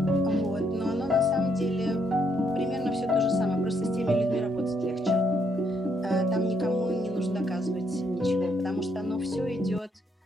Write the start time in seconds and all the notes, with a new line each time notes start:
Already playing: F#2 D3 F#3 F#4 E5 F#5
0.07 F#2 C#5
0.33 A#3
0.60 F#4
0.85 A#3
1.10 C#3 E5
1.37 F#3
1.61 F#4
1.86 A#3
2.11 C#3 F#5
2.38 A#3
2.58 F#4
2.85 A#3
3.09 C#3 E5
3.31 F#3
3.57 F#4
3.83 A#3
4.07 B2 D5
4.33 F#4
4.58 B3
4.83 F#4
5.06 F#3 E5
5.32 B3
5.58 F#4
5.85 B3
6.10 F#3 C#5
6.36 F#4
6.60 B3 B4
6.89 F#4
7.16 F#3
7.40 B3
7.67 F#4
7.92 B3
8.20 F#2 B4
8.49 C#4
8.77 F#4
9.04 C#4
9.32 C#3 A#4
9.59 F#3